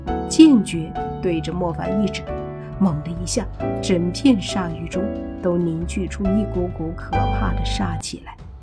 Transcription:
0.00 0.10 E3 medium
0.00 0.08 E4 medium
0.00 0.11 C#5 medium
0.06 0.70 D2 loud
0.06 0.66 F#3 medium
0.06 0.66 B3 medium
0.06 0.67 E4 medium
0.06 0.92 A4 medium
0.06 0.94 F#5 loud
0.73 0.94 D2 loud
0.95 2.24 D2 loud
0.95 1.81 A4 medium
0.95 1.80 F#5 loud
1.85 2.26 A4 medium
1.85 2.26 E5 loud
2.27 2.70 D2 loud
2.27 3.57 F#4 medium
2.27 3.64 D5 medium
2.72 3.14 B1 medium
3.17 3.58 G1 medium
3.60 4.89 A1 loud
3.60 4.92 G3 medium
3.60 4.93 B3 medium
3.60 4.93 C#4 medium
3.60 4.46 G4 medium
3.60 4.45 E5 loud
4.49 4.91 G4 medium
4.49 4.95 E5 medium
4.93 5.77 E2 medium
4.93 5.34 G3 soft
4.93 5.34 B3 soft
4.93 5.34 C#4 medium
4.93 5.79 E4 medium
4.93 5.78 C#5 medium
5.81 6.23 C#2 loud
6.25 6.67 A1 loud
6.25 7.11 G4 medium
6.25 7.16 E5 loud
6.70 7.11 F#1 medium
7.13 7.77 G1 loud
7.13 8.01 G3 medium
7.13 8.01 A3 medium
7.13 8.01 B3 medium
7.13 7.99 B4 medium
7.13 8.00 G5 loud
7.80 8.01 G1 loud

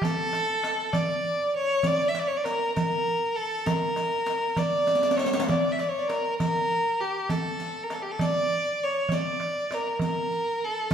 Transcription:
0.02 0.94 A4 loud
0.02 riq medium
0.02 darbuka dum medium
0.33 riq soft
0.33 darbuka tek medium
0.64 riq medium
0.64 darbuka tek medium
0.93 1.54 D5 medium
0.93 riq medium
0.93 darbuka dum medium
1.24 riq soft
1.24 darbuka ka soft
1.56 1.88 C#5 loud
1.83 2.09 D5 medium
1.83 riq medium
1.83 darbuka dum medium
2.08 2.21 E5 medium
2.15 riq medium
2.15 darbuka tek medium
2.19 2.28 D5 medium
2.27 2.38 C#5 medium
2.37 2.45 D5 medium
2.44 2.74 A#4 medium
2.44 riq medium
2.44 darbuka tek medium
2.75 3.37 A#4 medium
2.75 riq medium
2.75 darbuka dum medium
3.07 riq soft
3.07 darbuka ka soft
3.36 3.67 A4 medium
3.65 4.59 A#4 medium
3.65 riq medium
3.65 darbuka dum loud
3.96 riq soft
3.96 darbuka tek medium
4.26 riq medium
4.26 darbuka tek medium
4.56 5.18 D5 medium
4.56 riq medium
4.56 darbuka dum medium
4.87 riq medium
4.87 darbuka tek medium
4.95 riq medium
5.02 riq medium
5.02 darbuka ka medium
5.11 riq medium
5.16 5.47 C#5 medium
5.16 riq medium
5.16 darbuka tek medium
5.26 riq medium
5.33 riq medium
5.33 darbuka ka medium
5.40 riq medium
5.48 5.74 D5 medium
5.48 riq medium
5.48 darbuka dum medium
5.72 5.81 E5 medium
5.79 5.90 D5 medium
5.79 riq soft
5.79 darbuka tek medium
5.89 6.00 C#5 medium
5.99 6.10 C#5 medium
5.99 6.03 D5 medium
6.08 6.38 A#4 medium
6.08 riq soft
6.08 darbuka tek medium
6.38 7.02 A#4 medium
6.38 riq medium
6.38 darbuka dum medium
6.70 riq soft
6.70 darbuka ka soft
7.01 7.32 G4 medium
7.29 7.85 A4 medium
7.29 riq medium
7.29 darbuka dum medium
7.60 riq soft
7.83 7.94 A#4 medium
7.90 8.04 A4 medium
7.90 riq medium
7.90 darbuka tek medium
8.02 8.13 G4 medium
8.11 8.22 A4 medium
8.19 8.84 D5 medium
8.19 riq medium
8.19 darbuka dum medium
8.49 riq soft
8.49 darbuka ka soft
8.83 9.14 C#5 medium
9.09 9.75 D5 medium
9.09 riq medium
9.09 darbuka dum medium
9.40 darbuka tek medium
9.71 10.02 A#4 medium
9.71 riq medium
9.71 darbuka tek medium
9.99 10.66 A#4 medium
9.99 riq medium
9.99 darbuka dum medium
10.31 riq soft
10.31 darbuka ka soft
10.64 10.94 A4 medium
10.91 riq medium

